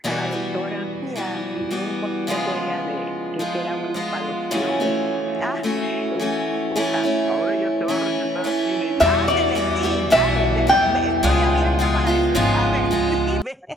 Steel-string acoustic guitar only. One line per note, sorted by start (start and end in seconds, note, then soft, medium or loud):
0.04 0.32 E2 soft
0.04 0.32 B2 medium
0.04 0.32 E3 medium
0.04 0.31 G3 medium
0.04 0.31 B3 medium
0.04 0.30 F#4 medium
0.31 1.14 E3 soft
0.31 1.15 G3 soft
0.31 1.17 B3 soft
0.31 1.16 F#4 soft
1.16 1.69 E3 soft
1.16 1.70 G3 soft
1.16 1.71 B3 soft
1.16 1.72 F#4 soft
1.71 2.27 E3 soft
1.71 2.28 G3 soft
1.71 2.28 B3 soft
1.71 2.28 F#4 soft
2.27 3.39 C#3 medium
2.27 3.38 F3 medium
2.27 3.39 G#3 medium
2.27 3.40 B3 medium
2.27 3.41 F4 medium
3.39 3.93 F3 soft
3.39 3.95 G#3 soft
3.39 3.95 B3 medium
3.39 3.96 F4 medium
3.94 4.51 F3 soft
3.94 4.51 G#3 soft
3.94 4.52 B3 soft
3.94 4.52 F4 medium
4.51 4.79 F#2 medium
4.51 4.80 C#3 medium
4.51 4.80 E3 medium
4.51 4.80 A3 medium
4.51 4.80 C#4 medium
4.51 4.79 F#4 medium
4.80 5.63 E3 soft
4.80 5.64 A3 soft
4.80 5.65 C#4 soft
4.80 5.64 F#4 soft
5.63 6.19 E3 soft
5.63 6.20 A3 soft
5.63 6.20 C#4 soft
5.63 6.21 F#4 medium
6.20 6.76 E3 soft
6.20 6.75 A3 soft
6.20 6.76 C#4 soft
6.20 6.77 F#4 medium
6.76 7.04 A2 medium
6.76 7.04 E3 medium
6.76 7.04 A3 medium
6.76 7.03 C#4 medium
6.76 7.02 E4 medium
7.04 7.88 A3 soft
7.04 7.88 C#4 soft
7.04 7.88 E4 soft
7.88 8.43 E3 medium
7.88 8.44 A3 soft
7.88 8.45 C#4 medium
7.88 8.45 E4 medium
8.44 9.00 E3 soft
8.44 9.00 A3 medium
8.44 9.01 C#4 medium
8.44 9.01 E4 medium
9.00 9.28 E2 medium
9.00 9.28 B2 medium
9.00 9.28 E3 medium
9.00 9.28 G3 medium
9.00 9.27 B3 medium
9.00 9.26 F#4 medium
9.28 9.54 E3 soft
9.28 9.55 G3 soft
9.28 9.56 B3 soft
9.28 9.56 F#4 soft
9.55 9.84 E3 soft
9.55 9.84 G3 soft
9.55 9.83 B3 soft
9.55 9.82 F#4 soft
9.83 10.10 E3 soft
9.83 10.11 G3 soft
9.83 10.11 B3 soft
9.83 10.12 F#4 soft
10.10 10.67 E2 medium
10.10 10.67 B2 medium
10.10 10.66 E3 medium
10.10 10.67 G3 medium
10.10 10.68 B3 medium
10.10 10.68 F#4 medium
10.67 11.23 E3 soft
10.67 11.23 G3 soft
10.67 11.23 B3 soft
11.23 11.79 C#3 medium
11.23 11.78 F3 medium
11.23 11.79 G#3 medium
11.23 11.80 B3 medium
11.23 11.80 F4 medium
11.79 12.07 F3 soft
11.79 12.08 G#3 medium
11.79 12.07 B3 medium
11.79 12.05 F4 medium
12.07 12.34 G#3 soft
12.07 12.35 B3 soft
12.07 12.35 F4 soft
12.35 12.91 C#3 medium
12.35 12.90 F3 medium
12.35 12.90 G#3 medium
12.35 12.92 B3 medium
12.35 12.92 F4 medium
12.91 13.42 F3 medium
12.91 13.42 G#3 medium
12.91 13.42 B3 medium
12.91 13.42 F4 medium